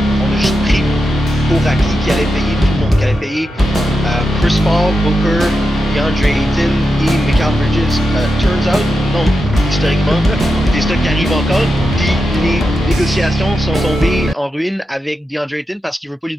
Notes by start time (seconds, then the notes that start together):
Already playing: C#1 C#2 G#2 C#3
0.43 snare, crash
0.69 D1 D2 A2 D3, kick
1.27 crash
1.54 snare
1.78 C#1 C#2 G#2 C#3, kick
2.09 snare, crash
2.60 F#1 F#2 C#3, kick
2.76 C#1 C#2 G#2
2.92 kick, crash
3.59 C#1 C#2 G#2 C#3, kick
3.75 snare, crash
4.42 G#1 G#2 D#3 G#3, kick
4.57 crash
5.39 C#1 C#2 G#2 C#3, snare, crash
6.23 C#1 C#2 G#2 C#3, kick, crash
7.07 snare, crash
7.31 D1 D2 A2 D3, kick, snare
7.90 crash
8.18 snare
8.42 C#1 C#2 G#2 C#3, kick
8.73 snare, crash
9.26 F#1 F#2 C#3, kick
9.41 C#1 C#2 G#2
9.55 G1 G2 D3 G3, kick, crash
10.10 A1 A2 E3
10.25 C#1 C#2 G#2, kick
10.39 D1 D2 A2, snare, crash
10.66 C#1 C#2 G#2, kick
10.93 E1 E2 B2
11.08 G#1 G#2 D#3
11.23 D1 D2 A2, snare
11.49 C#1 C#2 G#2 C#3, snare
11.77 high tom
11.92 D1 D2 A2, high tom
12.07 C#1 C#2 G#2 C#3, mid tom
12.34 mid tom
12.61 D1 D2 A2 D3, floor tom
12.76 floor tom
12.91 C#1 C#2 G#2 C#3, kick, crash
13.74 A4, snare, open hi-hat
14.01 D1 D2 A2 D3, kick
14.28 D5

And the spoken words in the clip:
on a juste pris pour acquis qui allait payer tout le monde, qui allait payer euh, Chris Paul, Booker, DeAndre Ayton et Michael Bridges. Uh, turns out, non. Historiquement, c'est ça qui arrive encore. Puis les négociations sont tombées en ruine avec DeAndre Ayton parce qu'il veut pas lui